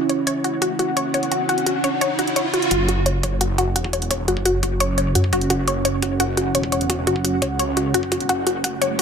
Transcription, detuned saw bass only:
2.71 F#1
3.23 F#1
3.76 E1
4.28 F#1
4.63 F#1
5.15 F#2
5.33 F#1
5.50 F#1
6.02 F#1
6.55 E1
7.07 F#1
7.42 C#2
7.94 F#1
8.29 F#1
8.82 F#1

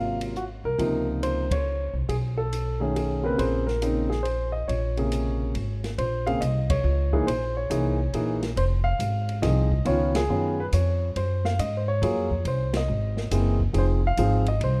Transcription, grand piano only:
Already playing: C3 F#3 A#3 F4 F5
0.37 F#4
0.65 A#4
0.78 C3 F3 A#3 D#4
1.23 C5
1.52 C#5
2.09 G#4
2.38 A4
2.80 D#3 A3 C#4 G#4
2.96 G#4
3.23 C#3 A#3 C4 A#4 B4
3.37 C#3 A#3 C4 G#4 C5
3.67 A#4
3.82 C#3 A#3 C4 D#4
4.10 G#4
4.23 C5
4.52 D#5
4.68 C#5
4.97 C3 C#3 A#3 G#4
5.98 C5
6.26 C#3 A#3 C4 G#4 F5
6.41 D#5
6.70 C#5
7.13 E3 A#3 D#4 G#4
7.27 C5
7.57 C#5
7.70 E3 A#3 D#4 G#4
8.14 E3 A#3 D#4 G#4
8.57 C5
8.84 F5
9.42 F3 C4 D#4 G#4 D#5
9.85 D#3 B3 C#4 F4 C#5
10.16 G#4
10.29 D#3 B3 C#4 F4
10.60 B4
10.74 C#5
11.17 C5
11.45 F5
11.60 D#5
11.77 C5
11.88 C#5
12.02 F#3 A#3 F4 G#4
12.48 C5
12.77 D#5
13.31 E3 A#3 C4 G#4
13.73 F3 C4 D#4 G#4
13.78 C5
14.07 F5
14.18 F3 C4 D#4 G#4
14.48 D#5
14.64 C5

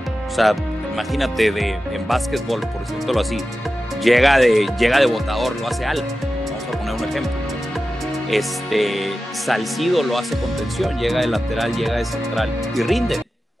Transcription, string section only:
Already playing: A2 C3 F3 C4
0.06 D#4
2.11 C#3 G#3 A#3 F4
4.17 C5
6.22 F#3 A#3 D#4 F#4
8.27 C#4
10.32 C#3 F3 G#3 A#3 F4

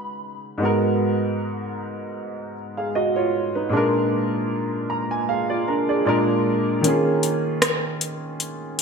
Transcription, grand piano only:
Already playing: C#3 G#3 D#4 F#4 B4
0.58 G#2 G#3 B3
0.63 F#4 A#4
2.77 G#4 F5
2.95 F#4 D#5
3.16 F4 C#5
3.55 D#4 B4
3.69 A#2 G#3 D4
3.75 F4 A#4
4.90 A#5
5.11 G#5
5.29 G#4 F5
5.50 F4 D5
5.68 D4 A#4
5.89 G#4 D5
6.05 A#2 G#3 D4 F4 A#4 D5
6.81 D#3 A#3 C#4
6.87 F4 G#4

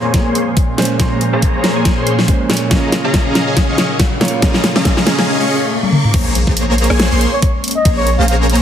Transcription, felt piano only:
Already playing: A#2 G#3 C#4 C6
0.77 A#2 G#3 C#4 C5
0.98 A#2 G#3 C#4 C6
2.27 A#2 G#3 C#4 C5
2.49 A#2 G#3 C#4 C#5
2.69 C#3 A#3 F4 C#5
4.20 C#3 A#3 F4 C#5
4.40 C#3
4.44 C#5

